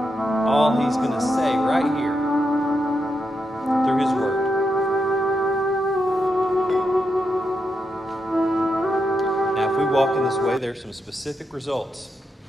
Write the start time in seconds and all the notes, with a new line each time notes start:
Already playing: A2
0.14 A3
0.71 B3
0.92 C4
1.02 B3
1.10 A3
1.19 B3
1.27 C4
1.83 D4
3.59 C4
4.16 G4
5.95 A2 F#4
8.26 E4
8.84 G4